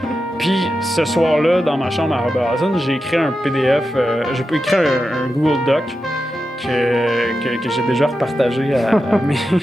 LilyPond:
<<
  \new Staff \with { instrumentName = "Trumpet" } { \time 4/4 \key c \minor \tempo 4 = 100 bes'8 bes'4. f'8 f'16 g'16 g'8 bes'16 c''16 | bes'8 aes'4. g'8 aes'16 aes'16 f'8 c''16 d''16 | c''8 c''8 bes'8 c''16 r16 c''8 c''8 g'8 bes'16 c''16~ | c''8. bes'8. g'4. g'8 bes'16 c''16 | }
  \new Staff \with { instrumentName = "Nylon-string guitar" } { \time 4/4 \key c \minor << { <bes ees' g'>16 r16 <bes ees' g'>16 r16 <bes ees' g'>8 r16 <bes ees' g'>8. <bes ees' g'>8 <bes ees' g'>4 | <c' ees' aes'>16 r16 <c' ees' aes'>8 <c' ees' aes'>8. <aes d' g'>8. <aes d' g'>16 r16 <aes d' g'>8. r16 | <c' f' g'>16 r16 <c' f' g'>16 r16 <c' f' g'>8 r16 <c' f' g'>8. <c' f' g'>8 <c' f' g'>4 | <bes f' a'>8. r16 <bes f' a'>8 r16 <e bes des'>8. <e bes des'>8 <e bes des'>8. r16 | } \\ { c4 g,4 c4 g,4 | f4 c4 bes,4 f4 | ees4 bes,4 ees4 bes,4 | g4 d4 c4 g,4 | } >> }
>>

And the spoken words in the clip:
puis ce soir-là, dans ma chambre à Robertson, j'ai écrit un PDF, euh, j'ai écrit un, Google Doc que, que, j'ai déjà repartagé à, mes,